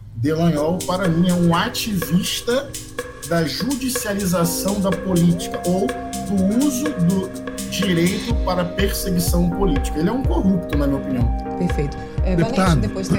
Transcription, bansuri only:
4.44 C5
5.41 F5
6.37 D#5 F5
7.34 D#5
8.31 D#5
9.28 G5
10.24 D#5
11.21 G5
12.18 D#5

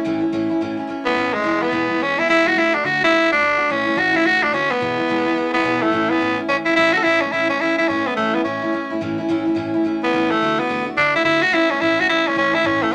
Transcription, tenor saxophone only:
1.05 B3
1.34 G#3
1.62 B3
2.02 C#4
2.19 E4
2.29 E4
2.47 F#4
2.58 E4
2.74 D4
2.85 F#4
3.04 E4
3.32 D4
3.71 C#4
3.99 F#4
4.16 E4
4.26 F#4
4.43 D4
4.53 C#4
4.70 B3
5.53 B3
5.82 A3
6.10 B3
6.49 C#4
6.65 E4
6.76 E4
6.93 F#4
6.97 F#4 A4
7.03 E4
7.21 C#4
7.32 E4
7.49 C#4
7.61 E4
7.78 E4
7.88 C#4
8.06 B3
8.16 A3
8.35 B3
8.44 C#4
10.03 B3
10.31 A3
10.59 B3
10.97 D4
11.16 E4
11.25 E4
11.42 F#4
11.54 E4
11.70 C#4
11.81 E4
12.00 F#4
12.09 E4
12.27 C#4
12.38 C#4
12.54 E4
12.66 C#4
12.83 A3

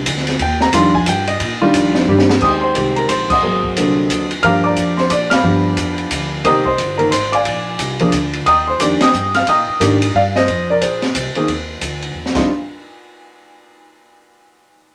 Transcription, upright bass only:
0.06 D2
0.40 D#2
0.73 F2
1.06 G2
1.40 A#2
1.74 F2
2.07 G2
2.41 D#2
2.75 C2
3.09 A#1
3.42 G#1
3.76 C2
4.10 D#2
4.43 G2
4.76 F2
5.10 A#2
5.43 G2
5.77 F2
6.10 D2
6.44 C2
6.78 G1
7.11 G#1
7.45 A#1
7.79 C2
8.12 D2
8.46 D#2
8.80 F2
9.01 muted upright bass stroke
9.13 G2
9.47 A#2
9.68 muted upright bass stroke
9.80 G#2
10.14 G2
10.48 F2
10.81 A#1
11.15 C2
11.34 muted upright bass stroke
11.47 D#2
11.81 D2
12.14 E2
12.35 D#2

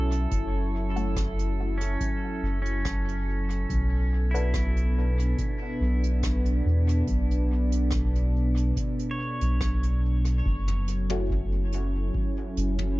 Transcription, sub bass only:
Already playing: B1
0.31 F#1
2.43 F#1
3.70 B1
5.81 B1
6.65 E2
7.07 B1
9.41 B1
10.46 F#1
12.57 F#1

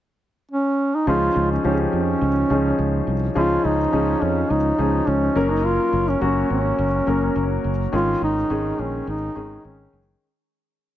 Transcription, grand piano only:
1.07 F3 C#4 D#4 G#4
1.65 F3 C#4 D#4 G4
1.72 G#4
2.50 F3 C#4 D#4 G#4
3.35 F3 C#4 D#4 G#4
3.92 F3 C#4 D#4 G#4
4.78 F3 C#4 D#4 G#4
5.36 F#3 A#3 C#4 A#4
6.21 F#3 A#3 C#4 F#4
7.07 F#3 A#3 C#4 A#4
7.92 D#3 G#3 C#4 G#4
8.50 D#3 G#3 C#4 G#4
9.35 D#3 G#3 C#4 G#4

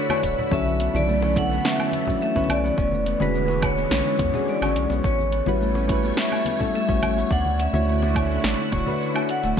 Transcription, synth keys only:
0.09 A3 D4 E4 F#4 C#5
0.51 D3 F#3 C#4 E4 A4
0.93 C#3 D3 F#3 E4 A4
1.35 D3 F#3 C#4 E4
1.39 A4
2.07 F#3 C#4 D4 E4 F#4
2.34 D3 F#3 C#4 E4 B4
3.20 D3 G#3 C#4 F#4 B4
3.61 D3 G#3 C#4 F#4 B4
4.33 G#3 C#4 D4 F#4 G#4
4.61 D3 G#3 C#4 F#4 C#5
5.47 G3 C#4 E4 F#4 B4
5.88 G3 C#4 E4 F#4 B4
6.59 G3 C#4 E4 F#4 A4
6.87 G3 C#4 E4 F#4 C#5
7.73 D3 A3 E4 F#4 C#5
8.14 D3 A3 E4 F#4
8.18 C#5
8.86 A3 D4 E4 F#4 B4
9.14 A3 D4 E4 F#4

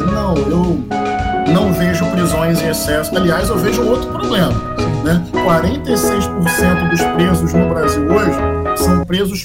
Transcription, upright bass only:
Already playing: C#2
1.19 F#2
1.61 F#2
1.88 F#2
3.40 B1
3.82 B1
4.10 B1
4.78 A2
5.06 G#2
5.34 F#2
5.62 E2
6.17 E2
6.59 E2
7.00 E3
7.27 E2
7.83 E2
8.38 E2
8.80 E2

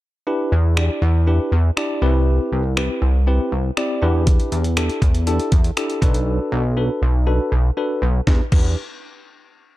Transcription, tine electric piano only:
0.27 D4 E4 G4 B4
0.77 D4 E4 G4 D5
1.27 D4 E4 G4 B4
1.77 D4 E4 G4 D5
2.02 C4 E4 G4 B4
2.77 C4 E4 G4 B4
3.27 C4 E4 G4 B4
3.77 C4 E4 G4 D5
4.02 D4 E4 G4 B4
4.77 D4 E4 G4 A4
5.27 D4 E4 G4 A4
5.77 D4 E4 G4 A4
6.02 D4 F#4 A4 B4
6.77 D4 F#4 A4 B4
7.27 D4 F#4 A4 B4
7.77 D4 F#4 A4 B4
8.27 D4 E4 G4 B4
8.52 D4 E4 G4 B4

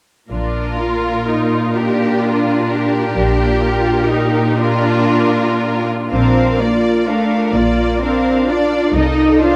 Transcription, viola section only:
0.31 D4
0.79 F4
1.27 D#4
1.75 D4
3.14 D4
3.61 F4
4.08 D#4
4.57 D4
6.11 D4
6.61 F4
7.08 D4
7.56 F4
8.03 D4
8.49 F4
8.96 D#4
9.43 F4

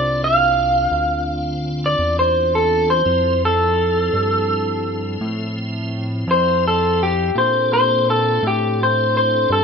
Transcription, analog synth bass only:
Already playing: C2
0.91 D2
1.99 E2
3.06 F2
4.13 G2
5.21 A2
6.27 F2
7.35 A#2
8.43 A2
9.50 G2

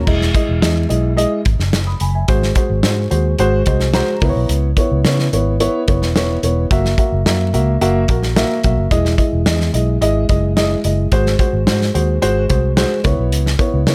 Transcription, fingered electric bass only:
0.07 E1
0.49 E1
0.63 E2
0.90 B1
1.46 G#1
1.59 F#1
2.01 F#1
2.29 G#1
2.70 G#1
2.83 G#2
3.11 D#2
3.39 G#1
3.67 C2
4.22 C#2
4.36 B1
4.49 C#2
4.92 C#2
5.05 C#3
5.33 G#1
5.88 F#1
6.02 E1
6.43 E1
6.71 F#1
7.12 F#1
7.26 F#2
7.54 C#2
7.82 F#1
8.09 A#1
8.64 B1
8.77 F#1
8.91 E1
9.33 E1
9.46 E2
9.74 B1
10.01 G#1
10.30 F#1
10.85 F#1
11.12 G#1
11.53 G#1
11.67 G#2
11.95 D#2
12.23 G#1
12.50 C2
13.05 C#2
13.19 B1
13.32 C#2
13.74 C#2
13.87 C#3

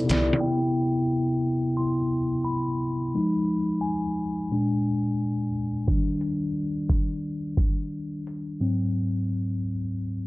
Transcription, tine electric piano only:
Already playing: C3 B3 D#4 E4 A4 D5
0.05 C3 B3
0.10 E4 D5
0.41 C3 B3 E4 G5
1.77 C3 B3 E4 C6
2.44 B5
3.15 F3 G#3 D#4
3.81 G#5
4.51 A#2 G#3 D4
5.87 D#3 G3 D4
8.60 G#2 F#3 C4

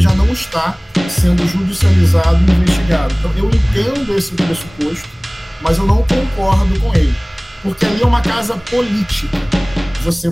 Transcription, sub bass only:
0.10 C#2
1.82 F2
2.24 C#2
2.67 G#1
3.53 F1
5.67 F1
6.76 G#1
6.96 F1
9.10 D#1
9.53 F1

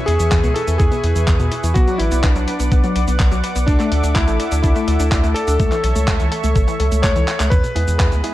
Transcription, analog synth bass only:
0.08 E2
0.20 E2
0.32 E2
0.44 C#2
0.68 E2
0.80 E2
1.04 E2
1.16 E2
1.28 E2
1.40 E2
1.64 E2
1.76 B1
1.99 A1
2.12 B1
2.24 B1
2.36 B1
2.60 B1
2.72 B1
2.96 B1
3.08 B1
3.20 B1
3.32 B1
3.56 B1
3.68 D2
3.92 D2
4.04 D2
4.16 D2
4.28 A1
4.52 D2
4.64 D2
4.88 D2
5.00 D2
5.12 D2
5.24 D2
5.48 D2
5.60 C#2
5.84 B1
5.96 C#2
6.08 C#2
6.20 C#2
6.44 C#2
6.56 G#1
6.80 C#2
6.92 C#2
7.04 C#2
7.16 C#2
7.40 C#2
7.52 E2
7.76 E2
7.88 E2
8.00 E2
8.12 D2

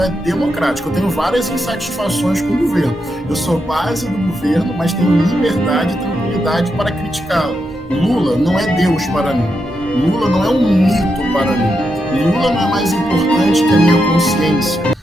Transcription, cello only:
Already playing: G3
0.12 G3
0.31 D4
0.49 D#4
0.60 D4
0.69 C4
0.88 C4
1.08 A#3
1.27 C4
1.48 A#3
1.67 G#3
1.78 A#3
1.87 C4
2.07 D4
2.68 D4
2.87 D#4
2.97 D4
3.06 C4
3.26 C4
3.45 A#3
3.66 C4
3.86 A#3
4.06 D4
4.16 G3
4.24 G#3
4.43 A#3
4.62 G3
4.82 G3
5.00 D4
5.19 D#4
5.30 D4
5.38 C4
5.58 C4
5.75 A#3
5.93 C4
6.13 A#3
6.32 G3
6.51 F3
6.71 D#3
7.91 C3
8.10 D3
8.30 D#3
8.49 E3
8.67 F#3
8.88 A3
9.07 G3
9.27 F3
9.37 D#3
9.47 D3
9.66 D3
10.24 C3
10.44 D3
10.63 D#3
10.82 F3
11.01 G3
11.21 B3
11.40 G#3
11.59 G3
11.70 F3
11.78 D#3
11.97 D#3
12.36 F3
12.54 G3
12.73 G#3
12.93 A#3
13.11 C4
13.31 A#3
13.41 G#3
13.51 A#3
13.69 G#3
13.89 C4
14.26 G#3
14.85 C3

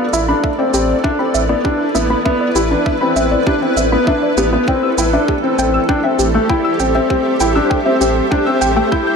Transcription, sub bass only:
0.13 A1
0.74 A1
1.34 A1
1.95 A1
2.55 A1
3.16 A1
3.76 A1
4.37 A1
4.98 A1
5.58 A1
6.19 A1
6.80 A1
7.40 A1
8.01 A1
8.62 A1

